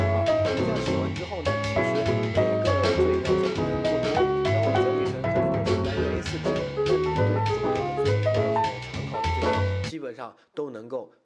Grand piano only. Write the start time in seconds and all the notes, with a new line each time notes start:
Already playing: E3 E5
0.00 G#3 A3 C#4 E4
0.28 D#4 D#5
0.45 C4 C5
0.57 D#3 F#3 A3 B3
0.86 D#3 F#3 A3 C4
1.46 C#4 C#5
1.76 F#3 G#3 B3 C#4 E4 E5
2.06 F#3 G#3 B3 E4
2.36 F#3 G#3 C4 D#4 D#5
2.67 C#4 C#5
2.83 C4 C5
2.96 F#3 G#3 C4 F#4
3.27 F#3 G#3 C4 F#4
3.57 E3 G#3 B3 D#4
3.84 D#4 D#5
4.17 F#4 F#5
4.45 E4 E5
4.64 G3 B3 C4 E4
4.75 F#4 F#5
5.24 E4 E5
5.35 F#3 A3 C4 E4
5.65 F#3 A3 C4 F#4
5.96 F#3 G#3 B3 D#4
6.44 F#3 G#3 B3 D#4 C#5
6.59 B4
6.77 G#4
6.90 F#4
7.06 A4
7.16 F#3 G#3 B3 D4 B4
7.36 A4
7.49 G#4
7.63 G#3 B3 D#4 G4 G#4
7.79 F4
7.97 G#4
8.08 B4
8.26 D#5
8.34 A3 C#4 E4 G#4 E5
8.56 A5
9.14 A4
9.42 A3 C#4 D#4 A4 B4
9.57 B4